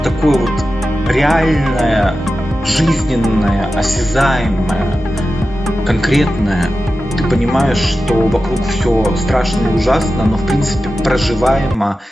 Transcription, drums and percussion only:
0.10 kick
0.34 closed hi-hat
0.58 kick
0.82 closed hi-hat
1.06 kick
1.30 closed hi-hat
1.55 kick
1.79 closed hi-hat
2.03 kick
2.28 closed hi-hat
2.51 kick
2.76 closed hi-hat
3.00 kick
3.24 closed hi-hat
3.48 kick
3.72 closed hi-hat
3.96 kick
4.21 closed hi-hat
4.45 kick
4.69 closed hi-hat
4.93 kick
5.17 closed hi-hat
5.42 kick
5.66 closed hi-hat
5.90 kick
6.14 closed hi-hat
6.39 kick
6.63 closed hi-hat
6.87 kick
7.11 closed hi-hat
7.35 kick
7.60 closed hi-hat
7.84 kick
8.08 closed hi-hat
8.32 kick
8.57 closed hi-hat
8.80 kick
9.05 closed hi-hat
9.29 kick
9.53 closed hi-hat
9.77 kick
10.01 closed hi-hat
10.26 kick
10.50 closed hi-hat
10.74 kick
10.98 closed hi-hat
11.22 kick
11.46 closed hi-hat
11.71 kick

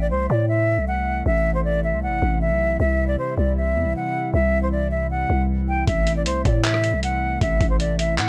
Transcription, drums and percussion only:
5.88 kick, closed hi-hat
6.07 closed hi-hat
6.26 closed hi-hat
6.45 kick, closed hi-hat
6.64 clap, closed hi-hat
6.74 cross-stick
6.84 closed hi-hat
7.03 closed hi-hat
7.41 kick, closed hi-hat
7.61 kick, closed hi-hat
7.80 closed hi-hat
7.99 closed hi-hat
8.18 clap, closed hi-hat

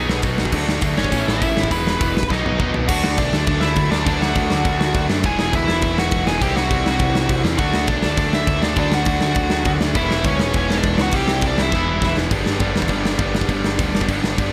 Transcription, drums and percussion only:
0.09 snare
0.22 kick, open hi-hat
0.38 snare
0.45 kick
0.52 kick, crash
0.69 snare
0.81 kick, open hi-hat
0.98 snare
1.04 kick
1.12 kick, open hi-hat
1.28 snare
1.42 kick, open hi-hat
1.57 snare
1.64 kick
1.71 kick, open hi-hat
1.87 snare
2.01 kick, open hi-hat
2.17 snare
2.23 kick
2.30 kick, snare
2.46 high tom
2.60 kick, mid tom
2.74 floor tom
2.88 kick, crash
3.04 snare
3.18 kick, crash
3.33 snare
3.47 kick, crash
3.61 snare
3.76 kick, crash
3.92 snare
4.06 kick, crash
4.22 snare
4.35 kick, crash
4.50 snare
4.65 kick, crash
4.81 snare
4.94 kick, crash
5.10 snare
5.23 kick, crash
5.39 snare
5.53 kick, crash
5.68 snare
5.82 kick, crash
5.98 snare
6.11 kick, crash
6.27 snare
6.41 kick, crash
6.57 snare
6.71 kick, crash
6.86 snare
6.99 kick, crash
7.15 snare
7.29 kick, crash
7.45 snare
7.58 kick, crash
7.74 snare
7.87 kick, crash
8.03 snare
8.17 kick, crash
8.33 snare
8.47 kick, crash
8.63 snare
8.76 kick, crash
8.92 snare
9.05 kick, crash
9.21 snare
9.35 kick, crash
9.50 snare
9.65 kick, crash
9.81 snare
9.95 kick, crash
10.11 snare
10.24 kick, crash
10.39 snare
10.53 kick, crash
10.70 snare
10.83 kick, crash
10.98 snare
11.11 kick, crash
11.28 snare
11.41 kick, crash
11.58 snare
11.72 kick, snare
12.02 kick, snare
12.17 snare
12.31 kick, crash
12.46 snare
12.60 kick, crash
12.76 snare
12.82 kick
12.88 kick, crash
13.05 snare
13.19 kick, crash
13.35 snare
13.41 kick
13.49 kick, crash
13.64 snare
13.79 kick, crash
13.95 snare
14.01 kick
14.09 kick, crash
14.24 snare
14.38 kick, crash

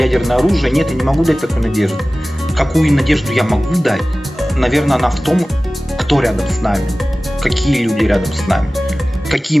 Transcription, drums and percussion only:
0.00 kick, shaker
0.13 high conga
0.23 closed hi-hat, muted conga, low conga, shaker
0.38 cross-stick, closed hi-hat, shaker
0.49 kick, closed hi-hat, muted conga, high conga, shaker
0.74 closed hi-hat, muted conga, shaker
0.89 closed hi-hat, high conga, shaker
1.00 kick, cross-stick, closed hi-hat, shaker
1.13 muted conga, high conga
1.24 low conga, shaker
1.38 closed hi-hat, muted conga, shaker
1.49 kick, closed hi-hat, shaker
1.63 muted conga
1.74 closed hi-hat, shaker
1.88 closed hi-hat, muted conga, shaker
1.99 kick, cross-stick, high conga, shaker
2.13 low conga
2.24 closed hi-hat, muted conga, shaker
2.38 closed hi-hat, shaker
2.49 kick, closed hi-hat, muted conga, high conga, shaker
2.74 closed hi-hat, muted conga, shaker
2.88 closed hi-hat, high conga, shaker
2.99 kick, cross-stick, closed hi-hat, shaker
3.14 muted conga, high conga
3.24 low conga, shaker
3.39 closed hi-hat, muted conga, shaker
3.49 kick, closed hi-hat, low conga, shaker
3.64 muted conga
3.74 closed hi-hat, shaker
3.88 closed hi-hat, muted conga, shaker
3.99 kick, cross-stick, shaker
4.13 high conga
4.25 closed hi-hat, muted conga, low conga, shaker
4.39 cross-stick, closed hi-hat, shaker
4.49 kick, closed hi-hat, muted conga, high conga, shaker
4.75 closed hi-hat, muted conga, shaker
4.88 closed hi-hat, high conga, shaker
4.99 kick, cross-stick, closed hi-hat, shaker
5.13 muted conga, high conga
5.24 low conga, shaker
5.39 closed hi-hat, muted conga, shaker
5.49 kick, closed hi-hat, shaker
5.64 muted conga
5.75 closed hi-hat, shaker
5.89 closed hi-hat, muted conga, shaker
6.00 kick, cross-stick, high conga, shaker
6.14 low conga
6.25 closed hi-hat, muted conga, shaker
6.39 closed hi-hat, shaker
6.49 kick, closed hi-hat, muted conga, high conga, shaker
6.74 closed hi-hat, muted conga, shaker
6.88 closed hi-hat, high conga, shaker
7.00 kick, cross-stick, closed hi-hat, shaker
7.13 muted conga, high conga
7.24 low conga, shaker
7.38 closed hi-hat, muted conga, shaker
7.49 kick, closed hi-hat, low conga, shaker
7.64 muted conga
7.74 closed hi-hat, shaker
7.88 closed hi-hat, muted conga, shaker
7.99 kick, cross-stick, shaker
8.14 high conga
8.25 closed hi-hat, muted conga, low conga, shaker
8.38 cross-stick, closed hi-hat, shaker
8.50 kick, closed hi-hat, muted conga, high conga, shaker
8.75 closed hi-hat, muted conga, shaker
8.89 closed hi-hat, high conga, shaker
9.00 kick, cross-stick, closed hi-hat, shaker
9.14 muted conga, high conga
9.25 low conga, shaker

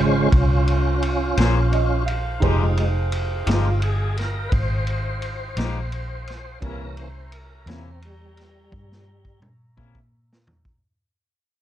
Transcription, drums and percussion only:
0.32 kick, ride
0.68 ride
1.02 ride
1.37 snare, ride
1.73 ride
2.08 ride
2.42 kick, ride
2.77 ride
3.12 ride
3.47 snare, ride
3.82 ride
4.17 snare, ride
4.52 kick, ride
4.87 ride
5.22 ride
5.57 snare, ride
5.92 ride
6.27 snare, ride
6.62 kick, ride
6.97 ride
7.32 ride
7.67 snare, ride
8.02 ride
8.37 snare, ride
8.72 kick
8.92 snare
9.25 kick
9.42 mid tom
9.78 kick
9.95 kick
10.33 snare
10.47 floor tom
10.65 kick

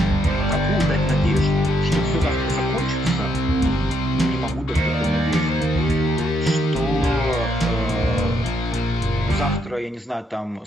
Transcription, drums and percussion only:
0.10 floor tom
0.24 kick, closed hi-hat
0.52 closed hi-hat
0.80 snare, closed hi-hat
1.09 closed hi-hat
1.23 kick
1.37 kick, closed hi-hat
1.65 closed hi-hat
1.92 snare, closed hi-hat
2.21 kick, closed hi-hat
2.50 closed hi-hat
2.78 closed hi-hat
3.06 snare, closed hi-hat
3.35 closed hi-hat
3.49 kick
3.62 kick, closed hi-hat
3.91 closed hi-hat
4.20 snare, closed hi-hat
4.48 closed hi-hat
4.75 kick, closed hi-hat
5.04 closed hi-hat
5.33 snare, closed hi-hat
5.62 closed hi-hat
5.75 kick
5.89 kick, closed hi-hat
6.18 closed hi-hat
6.47 snare, closed hi-hat
6.76 closed hi-hat
7.03 kick, closed hi-hat
7.33 closed hi-hat
7.61 snare, closed hi-hat
7.89 closed hi-hat
8.03 kick
8.18 closed hi-hat
8.46 closed hi-hat
8.74 closed hi-hat
9.02 closed hi-hat
9.30 kick, open hi-hat

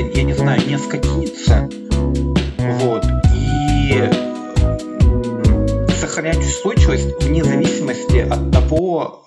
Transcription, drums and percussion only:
0.15 closed hi-hat, cabasa
0.37 closed hi-hat, cabasa
0.58 snare, closed hi-hat, cabasa
0.82 closed hi-hat
1.03 closed hi-hat, cabasa
1.26 closed hi-hat, cabasa
1.47 kick, closed hi-hat, cabasa
1.71 closed hi-hat
1.91 closed hi-hat, cabasa
2.15 closed hi-hat, cabasa
2.36 snare, closed hi-hat, cabasa
2.59 closed hi-hat
2.79 closed hi-hat, cabasa
3.02 closed hi-hat, cabasa
3.24 kick, closed hi-hat, cabasa
3.47 closed hi-hat
3.68 closed hi-hat, cabasa
3.91 closed hi-hat, cabasa
4.12 snare, closed hi-hat, cabasa
4.35 closed hi-hat
4.56 kick, closed hi-hat, cabasa
4.79 closed hi-hat, cabasa
5.00 kick, closed hi-hat, cabasa
5.24 closed hi-hat
5.44 kick, closed hi-hat, cabasa
5.68 closed hi-hat, cabasa
5.88 snare, closed hi-hat, cabasa
6.12 closed hi-hat
6.32 closed hi-hat, cabasa
6.56 closed hi-hat, cabasa
6.77 kick, closed hi-hat, cabasa
7.00 closed hi-hat
7.21 closed hi-hat, cabasa
7.43 closed hi-hat, cabasa
7.64 snare, closed hi-hat, cabasa
7.87 closed hi-hat
8.09 kick, closed hi-hat, cabasa
8.32 closed hi-hat, cabasa
8.53 kick, snare, closed hi-hat, cabasa

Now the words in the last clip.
я не знаю, не скотиниться, вот, и сохранять устойчивость вне зависимости от того,